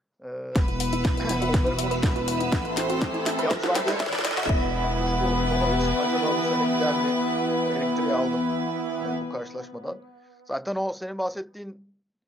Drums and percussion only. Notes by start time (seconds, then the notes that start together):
0.56 kick, snare, closed hi-hat
0.68 closed hi-hat
0.80 open hi-hat
0.93 closed hi-hat
1.05 kick, snare, closed hi-hat
1.17 closed hi-hat
1.29 open hi-hat
1.42 closed hi-hat
1.54 kick, snare, closed hi-hat
1.67 closed hi-hat
1.79 open hi-hat
1.91 closed hi-hat
2.03 kick, snare, closed hi-hat
2.16 closed hi-hat
2.28 open hi-hat
2.40 closed hi-hat
2.52 kick, snare, closed hi-hat
2.65 closed hi-hat
2.77 snare, open hi-hat
2.90 closed hi-hat
3.02 kick, snare, closed hi-hat
3.14 closed hi-hat
3.26 snare, open hi-hat
3.39 closed hi-hat
3.51 kick, snare, closed hi-hat
3.63 snare, closed hi-hat
3.75 snare, open hi-hat
3.88 snare, closed hi-hat
4.00 kick, snare, closed hi-hat
4.06 snare
4.13 snare, closed hi-hat
4.19 snare
4.25 snare, open hi-hat
4.31 snare
4.37 snare, closed hi-hat
4.43 snare
4.49 kick